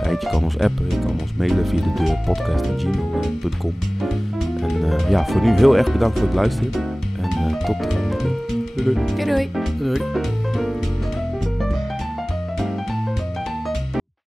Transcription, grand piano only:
0.09 0.24 D5 medium
0.26 0.32 F5 loud
0.91 1.08 G3 medium
0.91 1.08 A3 medium
0.91 1.08 C4 medium
0.91 1.08 D#4 medium
1.50 1.93 G3 medium
1.50 1.94 A3 medium
1.50 1.93 C4 medium
1.50 1.93 D#4 medium
1.83 1.98 A5 medium
2.00 2.09 G5 loud
2.10 2.26 F5 medium
2.27 2.37 E5 medium
2.40 2.65 D5 medium
2.54 2.64 G#3 medium
2.54 2.64 C4 medium
2.54 2.64 D4 medium
2.54 2.65 F4 medium
2.69 2.85 A#4 medium
2.86 2.96 G4 medium
2.98 3.12 G#4 medium
3.13 3.23 G#3 medium
3.13 3.23 C4 medium
3.13 3.23 D4 medium
3.13 3.23 G#4 medium
4.00 4.10 G#3 medium
4.00 4.11 C#4 medium
4.00 4.11 D4 medium
4.00 4.11 F4 medium
4.33 4.42 E4 medium
4.46 4.61 F4 medium
4.62 4.71 G#4 medium
4.76 4.90 A4 medium
4.91 5.00 C5 medium
5.04 5.19 D#5 medium
5.19 5.29 G5 medium
5.28 5.56 A3 medium
5.28 5.55 C4 medium
5.28 5.55 D#4 medium
5.28 5.55 G4 medium
5.28 5.48 A5 loud
5.47 5.58 F5 loud
5.56 5.74 A3 medium
5.56 5.73 C4 medium
5.56 5.73 D#4 medium
5.56 5.74 G4 medium
5.56 5.76 D#5 medium
5.79 6.42 C5 loud
5.86 6.03 A3 medium
5.86 6.03 C4 medium
5.86 6.03 D#4 medium
5.86 6.03 F#4 medium
6.16 6.60 A3 medium
6.16 6.60 C4 medium
6.16 6.59 D#4 medium
6.16 6.60 F#4 medium
6.74 6.91 A3 medium
6.74 6.91 C4 medium
6.74 6.91 D#4 medium
6.74 6.91 F#4 medium
7.24 7.34 A5 loud
7.37 7.52 G5 medium
7.53 7.63 D#5 medium
7.64 7.81 F5 medium
7.79 8.18 A#3 medium
7.79 8.18 D4 medium
7.79 8.18 F4 medium
7.79 8.18 A4 medium
7.79 7.91 D#5 medium
7.96 8.11 D5 medium
8.12 8.21 C5 medium
8.25 9.06 A#4 medium
8.96 9.34 A#3 medium
8.96 9.35 D4 medium
8.96 9.35 E4 medium
8.96 9.35 G4 medium
9.55 9.65 A3 medium
9.55 9.65 C4 medium
9.55 9.65 D#4 medium
9.55 9.65 G4 medium
10.00 10.15 C5 medium
10.14 10.24 A3 medium
10.14 10.24 C4 medium
10.14 10.24 D#4 medium
10.14 10.24 F#4 medium
10.14 10.25 A#4 loud
10.28 10.44 A4 medium
10.44 10.54 C5 loud
10.55 11.13 A#3 medium
10.55 11.13 D4 medium
10.55 11.13 F4 medium
10.55 11.13 A4 medium
10.55 10.68 A#4 loud
11.03 11.13 D#5 medium
11.16 11.32 E5 loud
11.33 11.42 G4 medium
11.46 11.61 A#4 medium
11.60 11.71 D5 loud
11.74 11.90 D#5 medium
11.90 12.00 G5 loud
12.01 12.18 A5 loud
12.18 12.29 F5 medium
12.30 12.47 D#5 medium
12.48 12.58 E5 medium
12.59 12.75 A3 medium
12.59 12.75 C4 medium
12.59 12.75 D#4 medium
12.59 12.75 G4 medium
12.59 12.77 F5 medium
12.78 12.88 G5 medium
12.90 13.06 A5 loud
13.07 13.17 C5 medium
13.19 13.36 D#5 medium
13.36 13.46 G5 loud
13.47 13.64 A5 loud
13.65 13.72 D#5 loud
13.94 14.00 A3 medium
13.94 14.00 C4 medium
13.94 14.00 D#4 medium
13.94 14.00 G4 loud

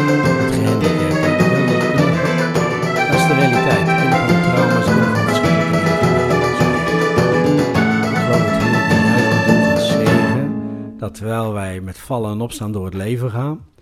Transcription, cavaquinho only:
0.07 0.37 A4 medium
0.07 0.36 C5 medium
0.07 0.36 F#5 medium
0.39 0.51 A4 soft
0.39 0.52 C5 soft
0.39 0.52 F#5 soft
0.52 muted cavaquinho stroke soft
0.65 0.80 A4 soft
0.65 0.80 C5 soft
0.65 0.79 F#5 soft
0.82 0.95 D#4 medium
0.82 0.95 A4 medium
0.82 0.96 B4 medium
0.82 0.96 D#5 medium
0.97 1.10 A4 soft
0.97 1.10 B4 soft
0.97 1.10 D#5 soft
1.11 muted cavaquinho stroke soft
1.23 1.53 A4 medium
1.23 1.52 B4 medium
1.23 1.52 D#5 medium
1.56 1.68 A4 soft
1.56 1.68 B4 soft
1.56 1.68 D#5 soft
1.68 1.81 D#4 soft
1.68 1.82 A4 medium
1.68 1.81 B4 medium
1.68 1.79 D#5 medium
1.81 1.96 A4 medium
1.81 1.96 B4 medium
1.81 1.95 D#5 medium
1.98 2.11 E4 medium
1.98 2.11 A4 medium
1.98 2.11 B4 medium
1.98 2.12 D5 medium
2.13 2.25 A4 soft
2.13 2.25 B4 soft
2.13 2.26 D5 medium
2.25 2.39 E4 medium
2.25 2.39 A4 medium
2.25 2.39 B4 medium
2.25 2.37 D5 medium
2.38 2.68 A4 medium
2.38 2.68 B4 medium
2.38 2.67 D5 medium
2.71 2.82 A4 soft
2.71 2.83 B4 soft
2.71 2.83 D5 soft
2.83 muted cavaquinho stroke soft
2.96 3.11 A4 soft
2.96 3.11 B4 soft
2.96 3.11 D5 soft
3.13 3.26 A4 medium
3.13 3.26 C5 medium
3.13 3.27 E5 medium
3.13 3.27 G5 medium
3.28 3.40 C5 soft
3.28 3.41 E5 soft
3.28 3.41 G5 soft
3.42 muted cavaquinho stroke soft
3.54 3.84 C5 medium
3.54 3.83 E5 medium
3.54 3.83 G5 medium
3.86 3.98 C5 soft
3.86 3.99 E5 soft
3.86 3.99 G5 soft
3.98 4.12 A4 soft
3.98 4.12 C5 soft
3.98 4.11 E5 medium
3.98 4.10 G5 medium
4.11 4.27 C5 medium
4.11 4.27 E5 medium
4.11 4.26 G5 medium
4.28 4.42 D4 medium
4.28 4.42 A4 medium
4.28 4.43 C5 medium
4.28 4.42 F5 medium
4.43 4.55 A4 soft
4.43 4.56 C5 soft
4.43 4.56 F5 soft
4.56 4.70 D4 medium
4.56 4.70 A4 medium
4.56 4.69 C5 medium
4.56 4.67 F5 medium
4.68 4.99 A4 medium
4.68 4.99 C5 medium
4.68 4.98 F5 medium
5.01 5.12 A4 soft
5.01 5.12 C5 soft
5.01 5.13 F5 medium
5.13 muted cavaquinho stroke soft
5.26 5.42 A4 soft
5.26 5.42 C5 soft
5.26 5.41 F5 soft
5.43 5.57 E4 medium
5.43 5.57 G#4 medium
5.43 5.57 B4 medium
5.43 5.57 D5 medium
5.58 5.70 G#4 soft
5.58 5.70 B4 soft
5.58 5.71 D5 soft
5.71 muted cavaquinho stroke soft
5.83 6.14 G#4 medium
5.83 6.14 B4 medium
5.83 6.13 D5 medium
6.16 6.28 G#4 soft
6.16 6.29 B4 soft
6.16 6.29 D5 soft
6.28 6.43 E4 medium
6.28 6.42 G#4 medium
6.28 6.41 B4 medium
6.28 6.40 D5 medium
6.41 6.57 G#4 medium
6.41 6.57 B4 medium
6.41 6.56 D5 medium
6.58 6.72 E4 medium
6.58 6.73 G#4 medium
6.58 6.73 B4 medium
6.58 6.72 D5 medium
6.73 6.85 G#4 soft
6.73 6.86 B4 soft
6.73 6.86 D5 soft
6.86 7.00 E4 medium
6.86 7.00 G#4 medium
6.86 6.99 B4 medium
6.86 6.97 D5 medium
6.99 7.30 G#4 medium
6.99 7.29 B4 medium
6.99 7.29 D5 medium
7.31 7.43 G#4 soft
7.31 7.43 B4 soft
7.31 7.44 D5 soft
7.44 muted cavaquinho stroke soft
7.57 7.73 G#4 soft
7.57 7.73 B4 soft
7.57 7.72 D5 soft
7.74 7.88 G#4 medium
7.74 7.88 C#5 medium
7.74 7.89 E5 medium
7.74 7.88 A5 medium
7.89 8.01 C#5 soft
7.89 8.02 E5 soft
7.89 8.02 A5 soft
8.02 muted cavaquinho stroke soft
8.15 8.45 C#5 medium
8.15 8.45 E5 medium
8.15 8.44 A5 medium
8.47 8.59 C#5 soft
8.47 8.60 E5 soft
8.47 8.61 A5 soft
8.60 8.74 G#4 medium
8.60 8.74 C#5 medium
8.60 8.73 E5 medium
8.60 8.72 A5 medium
8.73 8.89 C#5 medium
8.73 8.88 E5 medium
8.73 8.88 A5 medium
8.89 9.03 F#4 medium
8.89 9.04 A4 medium
8.89 9.04 C#5 medium
8.89 9.03 D5 medium
9.04 9.16 A4 soft
9.04 9.17 C#5 soft
9.04 9.17 D5 soft
9.17 9.31 F#4 medium
9.17 9.31 A4 medium
9.17 9.30 C#5 medium
9.17 9.29 D5 medium
9.30 9.61 A4 medium
9.30 9.60 C#5 medium
9.30 9.60 D5 medium
9.62 9.74 A4 soft
9.62 9.74 C#5 soft
9.62 9.75 D5 soft
9.75 muted cavaquinho stroke soft
9.88 10.04 A4 soft
9.88 10.04 C#5 soft
9.88 10.03 D5 medium
10.05 10.29 G#4 medium
10.05 10.29 C#5 medium
10.05 10.29 E5 medium
10.05 10.30 A5 medium

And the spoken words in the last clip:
wordt gehandicapt. Weet je, dat kunnen dat is de realiteit. Er kunnen gewoon trauma's, er kunnen gewoon verschrikkelijke dingen gebeuren in ons leven. Ik geloof dat het huwelijk is juist bedoeld als zegen. Dat terwijl wij met vallen en opstaan door het leven gaan,